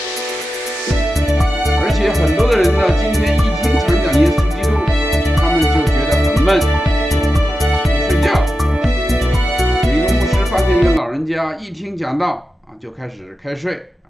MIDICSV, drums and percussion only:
0, 0, Header, 1, 2, 480
1, 0, Start_track
1, 0, Key_signature, 2, "major"
1, 0, Tempo, 495868
1, 879, Time_signature, 4, 2, 24, 8
1, 10621, End_track
2, 0, Start_track
2, 0, Title_t, "Drums"
2, 158, Note_on_c, 9, 82, 60
2, 255, Note_off_c, 9, 82, 0
2, 279, Note_on_c, 9, 82, 30
2, 376, Note_off_c, 9, 82, 0
2, 397, Note_on_c, 9, 36, 105
2, 398, Note_on_c, 9, 82, 42
2, 494, Note_off_c, 9, 36, 0
2, 495, Note_off_c, 9, 82, 0
2, 520, Note_on_c, 9, 82, 39
2, 617, Note_off_c, 9, 82, 0
2, 642, Note_on_c, 9, 82, 60
2, 739, Note_off_c, 9, 82, 0
2, 877, Note_on_c, 9, 36, 101
2, 974, Note_off_c, 9, 36, 0
2, 1121, Note_on_c, 9, 82, 66
2, 1218, Note_off_c, 9, 82, 0
2, 1240, Note_on_c, 9, 82, 30
2, 1337, Note_off_c, 9, 82, 0
2, 1358, Note_on_c, 9, 36, 105
2, 1359, Note_on_c, 9, 82, 44
2, 1454, Note_off_c, 9, 36, 0
2, 1456, Note_off_c, 9, 82, 0
2, 1599, Note_on_c, 9, 82, 63
2, 1696, Note_off_c, 9, 82, 0
2, 1837, Note_on_c, 9, 36, 108
2, 1839, Note_on_c, 9, 82, 43
2, 1934, Note_off_c, 9, 36, 0
2, 1936, Note_off_c, 9, 82, 0
2, 2076, Note_on_c, 9, 82, 63
2, 2173, Note_off_c, 9, 82, 0
2, 2197, Note_on_c, 9, 82, 30
2, 2294, Note_off_c, 9, 82, 0
2, 2315, Note_on_c, 9, 82, 40
2, 2317, Note_on_c, 9, 36, 107
2, 2412, Note_off_c, 9, 82, 0
2, 2414, Note_off_c, 9, 36, 0
2, 2437, Note_on_c, 9, 82, 41
2, 2534, Note_off_c, 9, 82, 0
2, 2556, Note_on_c, 9, 82, 64
2, 2653, Note_off_c, 9, 82, 0
2, 2798, Note_on_c, 9, 36, 114
2, 2895, Note_off_c, 9, 36, 0
2, 3038, Note_on_c, 9, 82, 70
2, 3135, Note_off_c, 9, 82, 0
2, 3158, Note_on_c, 9, 82, 30
2, 3255, Note_off_c, 9, 82, 0
2, 3276, Note_on_c, 9, 82, 44
2, 3279, Note_on_c, 9, 36, 107
2, 3372, Note_off_c, 9, 82, 0
2, 3376, Note_off_c, 9, 36, 0
2, 3519, Note_on_c, 9, 82, 70
2, 3615, Note_off_c, 9, 82, 0
2, 3759, Note_on_c, 9, 36, 110
2, 3759, Note_on_c, 9, 82, 46
2, 3856, Note_off_c, 9, 36, 0
2, 3856, Note_off_c, 9, 82, 0
2, 3999, Note_on_c, 9, 82, 66
2, 4095, Note_off_c, 9, 82, 0
2, 4120, Note_on_c, 9, 82, 29
2, 4217, Note_off_c, 9, 82, 0
2, 4240, Note_on_c, 9, 36, 110
2, 4242, Note_on_c, 9, 82, 39
2, 4337, Note_off_c, 9, 36, 0
2, 4338, Note_off_c, 9, 82, 0
2, 4363, Note_on_c, 9, 82, 43
2, 4460, Note_off_c, 9, 82, 0
2, 4485, Note_on_c, 9, 82, 65
2, 4582, Note_off_c, 9, 82, 0
2, 4720, Note_on_c, 9, 36, 105
2, 4817, Note_off_c, 9, 36, 0
2, 4962, Note_on_c, 9, 82, 73
2, 5059, Note_off_c, 9, 82, 0
2, 5082, Note_on_c, 9, 82, 32
2, 5178, Note_off_c, 9, 82, 0
2, 5200, Note_on_c, 9, 36, 102
2, 5200, Note_on_c, 9, 82, 44
2, 5297, Note_off_c, 9, 36, 0
2, 5297, Note_off_c, 9, 82, 0
2, 5440, Note_on_c, 9, 82, 68
2, 5536, Note_off_c, 9, 82, 0
2, 5681, Note_on_c, 9, 36, 106
2, 5682, Note_on_c, 9, 82, 46
2, 5778, Note_off_c, 9, 36, 0
2, 5779, Note_off_c, 9, 82, 0
2, 5921, Note_on_c, 9, 82, 71
2, 6018, Note_off_c, 9, 82, 0
2, 6042, Note_on_c, 9, 82, 30
2, 6139, Note_off_c, 9, 82, 0
2, 6160, Note_on_c, 9, 36, 118
2, 6162, Note_on_c, 9, 82, 42
2, 6257, Note_off_c, 9, 36, 0
2, 6258, Note_off_c, 9, 82, 0
2, 6280, Note_on_c, 9, 82, 44
2, 6377, Note_off_c, 9, 82, 0
2, 6400, Note_on_c, 9, 82, 66
2, 6497, Note_off_c, 9, 82, 0
2, 6640, Note_on_c, 9, 36, 105
2, 6737, Note_off_c, 9, 36, 0
2, 6881, Note_on_c, 9, 82, 67
2, 6978, Note_off_c, 9, 82, 0
2, 7001, Note_on_c, 9, 82, 30
2, 7098, Note_off_c, 9, 82, 0
2, 7119, Note_on_c, 9, 82, 44
2, 7120, Note_on_c, 9, 36, 103
2, 7215, Note_off_c, 9, 82, 0
2, 7216, Note_off_c, 9, 36, 0
2, 7359, Note_on_c, 9, 82, 71
2, 7456, Note_off_c, 9, 82, 0
2, 7599, Note_on_c, 9, 36, 113
2, 7600, Note_on_c, 9, 82, 45
2, 7696, Note_off_c, 9, 36, 0
2, 7697, Note_off_c, 9, 82, 0
2, 7840, Note_on_c, 9, 82, 64
2, 7937, Note_off_c, 9, 82, 0
2, 7962, Note_on_c, 9, 82, 32
2, 8059, Note_off_c, 9, 82, 0
2, 8079, Note_on_c, 9, 36, 111
2, 8081, Note_on_c, 9, 82, 39
2, 8176, Note_off_c, 9, 36, 0
2, 8178, Note_off_c, 9, 82, 0
2, 8200, Note_on_c, 9, 82, 42
2, 8297, Note_off_c, 9, 82, 0
2, 8320, Note_on_c, 9, 82, 61
2, 8417, Note_off_c, 9, 82, 0
2, 8559, Note_on_c, 9, 36, 103
2, 8655, Note_off_c, 9, 36, 0
2, 8801, Note_on_c, 9, 82, 68
2, 8898, Note_off_c, 9, 82, 0
2, 8920, Note_on_c, 9, 82, 30
2, 9017, Note_off_c, 9, 82, 0
2, 9038, Note_on_c, 9, 36, 98
2, 9041, Note_on_c, 9, 82, 45
2, 9134, Note_off_c, 9, 36, 0
2, 9137, Note_off_c, 9, 82, 0
2, 9279, Note_on_c, 9, 82, 61
2, 9376, Note_off_c, 9, 82, 0
2, 9518, Note_on_c, 9, 36, 106
2, 9520, Note_on_c, 9, 82, 43
2, 9614, Note_off_c, 9, 36, 0
2, 9617, Note_off_c, 9, 82, 0
2, 9759, Note_on_c, 9, 82, 67
2, 9855, Note_off_c, 9, 82, 0
2, 9881, Note_on_c, 9, 82, 32
2, 9977, Note_off_c, 9, 82, 0
2, 9997, Note_on_c, 9, 36, 110
2, 10002, Note_on_c, 9, 82, 40
2, 10094, Note_off_c, 9, 36, 0
2, 10099, Note_off_c, 9, 82, 0
2, 10123, Note_on_c, 9, 82, 42
2, 10219, Note_off_c, 9, 82, 0
2, 10241, Note_on_c, 9, 82, 57
2, 10338, Note_off_c, 9, 82, 0
2, 10477, Note_on_c, 9, 36, 107
2, 10574, Note_off_c, 9, 36, 0
2, 10621, End_track
0, 0, End_of_file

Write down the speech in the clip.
啊，而且很多的人呢，今天一听传讲耶稣基督啊，他们就觉得很闷啊，就就睡觉啊。有一个牧师发现一个老人家一听讲道啊，就开始开睡，